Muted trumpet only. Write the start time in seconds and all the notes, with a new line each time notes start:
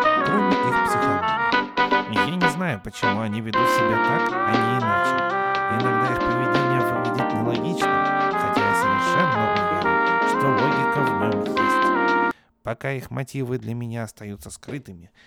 0.04 D#5
0.21 C#5
0.38 B4
0.70 A#4
0.88 G#4
1.21 A4
1.37 A#4
1.53 B4
1.77 B4
1.91 B4
2.16 B4
2.42 B4
3.03 B4
3.54 C5
3.93 A#4
4.31 G4
4.81 F4
5.31 G4
5.83 G4
6.08 F4
7.81 G4
8.32 G#4
8.58 A#4
8.83 C5
9.35 G#4
9.84 A#4
10.34 C5
10.59 A#4
11.56 C5
11.95 A#4